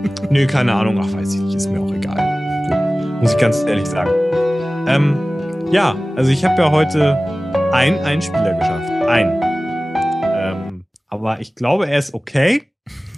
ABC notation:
X:1
M:4/4
L:1/16
Q:1/4=112
K:Edor
V:1 name="Upright piano"
d12 z4 | f4 e4 d6 B2 | B12- B2 z2 | f4 e4 c6 e2 |
f3 d e2 f4 g2 e3 z |]
V:2 name="Steel-string acoustic guitar" clef=bass
[G,,G,DG]2 D2 G,4 G,,2 G2 G,2 D2 | [D,F]2 D2 F,2 A,2 D,2 F2 F,2 E,2 | [E,F]2 E2 G,2 B,2 E,2 F2 G,2 F,,2 | [F,,F]2 C2 E,2 A,2 F,,2 F2 E,2 E,2 |
[E,F]2 E2 G,2 B,2 E,2 F2 G,2 E2 |]